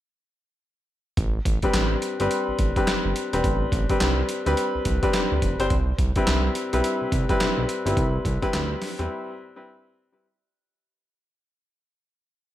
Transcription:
1.17 analog synth bass A1, kick, closed hi-hat
1.45 analog synth bass A1, kick, closed hi-hat
1.62 grand piano G3 C4 D4 B4, kick, closed hi-hat
1.74 analog synth bass A1, snare, clap, closed hi-hat
2.02 closed hi-hat
2.20 analog synth bass G1, grand piano G3 C4 D4 B4, closed hi-hat
2.31 closed hi-hat
2.48 analog synth bass A1
2.59 analog synth bass A1, kick, closed hi-hat
2.76 grand piano G3 C4 D4 B4, kick, closed hi-hat
2.87 analog synth bass G1, snare, clap, closed hi-hat
3.05 analog synth bass G1
3.16 closed hi-hat
3.33 analog synth bass E1, grand piano G3 C4 D4 B4, closed hi-hat
3.44 analog synth bass A1, kick, closed hi-hat
3.72 analog synth bass A1, kick, closed hi-hat
3.89 grand piano G3 C4 D4 B4, kick, closed hi-hat
4.01 analog synth bass C2, snare, clap, closed hi-hat
4.29 closed hi-hat
4.46 analog synth bass D2, grand piano G3 C4 D4 B4, closed hi-hat
4.57 closed hi-hat
4.75 analog synth bass C2
4.85 analog synth bass C2, kick, closed hi-hat
5.02 grand piano G3 C4 D4 B4, kick, closed hi-hat
5.14 snare, clap, closed hi-hat
5.32 analog synth bass D2
5.42 analog synth bass F1, kick, closed hi-hat
5.59 analog synth bass G1, grand piano G3 C4 D4 C5, closed hi-hat
5.70 analog synth bass C2, kick, closed hi-hat
5.99 analog synth bass C2, kick, closed hi-hat
6.16 grand piano G3 C4 E4 B4, kick, closed hi-hat
6.27 analog synth bass C2, snare, clap, closed hi-hat
6.55 closed hi-hat
6.73 analog synth bass B1, grand piano G3 C4 E4 B4, closed hi-hat
6.84 closed hi-hat
7.01 analog synth bass C2
7.12 analog synth bass C2, kick, closed hi-hat
7.29 grand piano G3 C4 E4 B4, kick, closed hi-hat
7.40 analog synth bass B1, snare, clap, closed hi-hat
7.58 analog synth bass B1
7.69 closed hi-hat
7.86 analog synth bass G1, grand piano G3 C4 E4 B4, closed hi-hat
7.97 analog synth bass C2, kick, closed hi-hat
8.25 analog synth bass C2, kick, closed hi-hat
8.42 grand piano G3 C4 E4 B4, kick, closed hi-hat
8.53 analog synth bass D2, snare, clap, closed hi-hat
8.82 snare, open hi-hat
8.99 analog synth bass E2, grand piano G3 C4 E4 B4, closed hi-hat
9.56 grand piano G3 C4 E4 B4
10.12 grand piano G3 C4 E4 B4

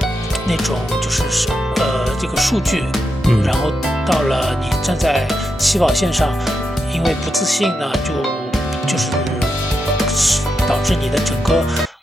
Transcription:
0.01 fingered electric bass A1, grand piano A2 E3 A3 G4 C5, five-string banjo F#5, kick, crash
0.30 grand piano A3 G4 C5, five-string banjo E5, kick, closed hi-hat
0.45 fingered electric bass A1
0.59 fingered electric bass A1, grand piano A3 G4 B4, snare, clap, closed hi-hat
0.75 snare
0.89 fingered electric bass A1, grand piano A3 G4 C5, five-string banjo C5, closed hi-hat
1.18 fingered electric bass A1, grand piano A3 G4 C5, five-string banjo B4, kick, closed hi-hat
1.47 fingered electric bass B1, grand piano A3 G4 C5, five-string banjo A4, kick, closed hi-hat
1.76 fingered electric bass A1, grand piano A3 G4 C5, five-string banjo E5, snare, clap, closed hi-hat
2.06 fingered electric bass B1, grand piano A3 G4 C5, kick, closed hi-hat
2.36 fingered electric bass C2, grand piano C3 G3 C4 E4 D5, five-string banjo F#5, closed hi-hat
2.65 grand piano C4 E4 D5, five-string banjo E5, kick, closed hi-hat
2.81 fingered electric bass C2
2.94 fingered electric bass C2, grand piano C4 E4 C5, snare, clap, closed hi-hat
3.24 fingered electric bass C2, grand piano C4 E4 G4, five-string banjo C5, kick, closed hi-hat
3.53 fingered electric bass C2, grand piano C4 E4 C5, five-string banjo B4, kick, closed hi-hat
3.83 fingered electric bass D2, grand piano C4 E4 E5, five-string banjo A4, closed hi-hat
4.11 fingered electric bass C2, grand piano C4 E4 D5, snare, clap, closed hi-hat
4.41 fingered electric bass F#1, grand piano C4 E4 F#4, closed hi-hat
4.71 fingered electric bass G1, grand piano G2 D3 B3 G4 D5, five-string banjo B4, kick, closed hi-hat, shaker
4.86 shaker
4.99 grand piano B3 G4 D5, kick, closed hi-hat, shaker
5.15 fingered electric bass G1, five-string banjo G5, shaker
5.29 fingered electric bass G1, grand piano B3 G4 D5, five-string banjo E5, snare, clap, closed hi-hat, shaker
5.44 shaker
5.58 fingered electric bass G1, grand piano B3 G4 D5, closed hi-hat, shaker
5.75 shaker
5.87 fingered electric bass G1, grand piano B3 G4 D5, five-string banjo D5, kick, closed hi-hat, shaker
6.05 shaker
6.16 fingered electric bass A1, grand piano B3 G4 D5, kick, closed hi-hat, shaker
6.33 shaker
6.46 fingered electric bass G1, grand piano B3 G4 D5, five-string banjo E5, snare, clap, closed hi-hat, shaker
6.63 shaker
6.76 fingered electric bass C2, grand piano B3 G4 D5, kick, closed hi-hat
6.93 shaker
7.05 fingered electric bass D2, grand piano A2 C4 F#4 D5, five-string banjo F#5, kick, snare, crash
7.34 five-string banjo D5
7.63 five-string banjo E5
7.94 fingered electric bass D2, grand piano C4 F#4 D5, five-string banjo D5, kick, snare
8.24 five-string banjo C5
8.53 fingered electric bass D2, grand piano C4 F#4 D5, kick, snare, crash
8.83 mid tom
8.98 mid tom
9.12 five-string banjo D5, floor tom
9.27 floor tom
9.41 fingered electric bass G1, grand piano G2 D3 B3 G4 D5, five-string banjo E5, kick, crash, shaker
9.58 shaker
9.70 grand piano B3 G4 A4, kick, ride, shaker
9.85 fingered electric bass G1, five-string banjo D5, shaker
10.00 fingered electric bass G1, grand piano B3 G4 D5, five-string banjo D5, snare, clap, ride, shaker
10.13 shaker
10.29 fingered electric bass G1, grand piano B3 G4 D5, ride, shaker
10.44 five-string banjo B4, shaker
10.58 fingered electric bass G1, grand piano B3 G4 D5, five-string banjo B4, kick, ride, shaker
10.74 shaker
10.88 fingered electric bass A1, grand piano B3 G4 D5, kick, ride, shaker
11.02 shaker
11.16 fingered electric bass G1, grand piano B3 G4 D5, snare, clap, ride, shaker
11.32 shaker
11.47 fingered electric bass D#2, grand piano A#2 A#3 F4 D#5, five-string banjo D5, kick, ride
11.62 shaker
11.76 five-string banjo D#5, ride, shaker

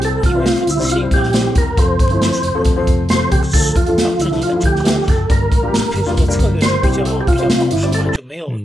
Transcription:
Already playing: fingered electric bass C2, upright piano G3 C4 E4 C5
0.02 tonewheel organ A4, closed hi-hat
0.23 fingered electric bass C2, tonewheel organ F4, kick, closed hi-hat
0.35 upright piano G3 C4 B4 E5
0.40 upright piano C5
0.46 snare, closed hi-hat
0.56 closed hi-hat
0.67 fingered electric bass D2, tonewheel organ E4, closed hi-hat
0.77 fingered electric bass C2, upright piano G3 C4 E4 C5, snare
0.85 tonewheel organ E4
0.89 tonewheel organ F4, closed hi-hat
1.01 upright piano G3 C4 E4 C5
1.11 fingered electric bass A#1, tonewheel organ G4, kick, closed hi-hat
1.23 snare
1.33 upright piano G3 C4 E4 C5, snare, closed hi-hat
1.55 fingered electric bass E1, tonewheel organ A#4, kick, closed hi-hat
1.77 fingered electric bass F1, upright piano F3 A3 C4 A4, tonewheel organ C5, kick, closed hi-hat
1.99 fingered electric bass G1, kick, closed hi-hat
2.10 upright piano F3 A3 C4 E4, closed hi-hat
2.22 snare, closed hi-hat
2.32 closed hi-hat
2.43 fingered electric bass F1, closed hi-hat
2.53 fingered electric bass E1, upright piano F3 A3 C4 A4
2.65 kick, closed hi-hat
2.76 upright piano F3 A3 C4 C5
2.87 fingered electric bass F1, kick, closed hi-hat
3.09 upright piano F3 A3 C4 G4, tonewheel organ C5, snare, closed hi-hat
3.16 upright piano A4
3.32 fingered electric bass C#2, tonewheel organ G4, kick, closed hi-hat
3.53 fingered electric bass D2, upright piano F3 A3 D4 A4, tonewheel organ A4, kick, closed hi-hat
3.76 tonewheel organ F4, kick, closed hi-hat
3.86 upright piano F3 A3 D4 A4, closed hi-hat
3.98 snare, closed hi-hat
4.08 closed hi-hat
4.19 fingered electric bass D2, tonewheel organ E4, closed hi-hat
4.30 fingered electric bass C2, upright piano F3 A3 D4 A4, snare
4.42 tonewheel organ F4, closed hi-hat
4.52 upright piano F3 A3 D4 E4, muted fingered electric bass stroke
4.63 fingered electric bass D2, tonewheel organ G4, kick, closed hi-hat
4.76 snare
4.85 upright piano F3 A3 D4 A4, snare, closed hi-hat
5.08 fingered electric bass F#1, tonewheel organ A4, kick, closed hi-hat
5.29 fingered electric bass G1, upright piano G3 A#3 D4 A#4, tonewheel organ A#4, kick, closed hi-hat
5.51 fingered electric bass A1, kick, closed hi-hat
5.63 upright piano G3 A#3 D4 F4
5.68 upright piano G4
5.74 snare, closed hi-hat
5.85 closed hi-hat
5.94 fingered electric bass G1, closed hi-hat
6.06 upright piano G3 A#3 D4 F4, snare
6.17 kick, closed hi-hat
6.28 upright piano G3 A#3 D4 A#4
6.39 fingered electric bass G1, kick, closed hi-hat
6.61 upright piano G3 A#3 D4 A#4, tonewheel organ C5, snare, closed hi-hat
6.83 fingered electric bass C2, upright piano G3 C4 E4 C5, tonewheel organ G4, kick, closed hi-hat
7.05 tonewheel organ A4, closed hi-hat
7.21 tonewheel organ G4
7.27 fingered electric bass C2, tonewheel organ F4, kick, closed hi-hat
7.38 upright piano G3 C4 C5 E5, closed hi-hat
7.49 fingered electric bass C3, snare, closed hi-hat
7.60 closed hi-hat
7.71 fingered electric bass G1, tonewheel organ E4, closed hi-hat
7.82 upright piano G3 C4 E4 D5, snare
7.92 tonewheel organ A4, closed hi-hat
8.05 upright piano G3 C4 E4 A4
8.09 tonewheel organ A4

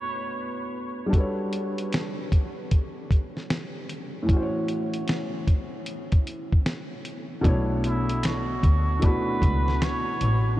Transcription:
Already playing: felt piano B2 A3 D4 E4 C#5, muted trumpet C#5
1.06 felt piano G3 D4
1.12 felt piano F#4 A4, kick, closed hi-hat
1.17 felt piano B4 C#5
1.53 closed hi-hat
1.78 closed hi-hat
1.93 snare, closed hi-hat
2.32 kick, closed hi-hat
2.71 kick, closed hi-hat
3.11 kick, closed hi-hat
3.37 snare
3.50 snare, closed hi-hat
3.89 closed hi-hat
4.23 felt piano A2 E3
4.29 felt piano C#4 F#4, kick, closed hi-hat
4.36 felt piano C5
4.43 felt piano C#5
4.68 closed hi-hat
4.93 closed hi-hat
5.08 snare, closed hi-hat
5.47 kick, closed hi-hat
5.86 closed hi-hat
6.12 kick, closed hi-hat
6.27 closed hi-hat
6.52 kick
6.66 snare, closed hi-hat
7.05 closed hi-hat
7.41 double bass B1, felt piano B2 A3 D4, kick, closed hi-hat
7.46 felt piano E4 C#5
7.84 muted trumpet E4, closed hi-hat
8.09 closed hi-hat
8.23 muted trumpet F#4, finger snap, snare, closed hi-hat
8.63 double bass D2, kick, closed hi-hat
9.00 felt piano B2 A3 D4, kick, closed hi-hat
9.05 felt piano E4 F#4, muted trumpet B4
9.42 double bass C#2, kick, closed hi-hat
9.68 snare
9.82 muted trumpet C#5, finger snap, snare, closed hi-hat
10.21 double bass A1, closed hi-hat

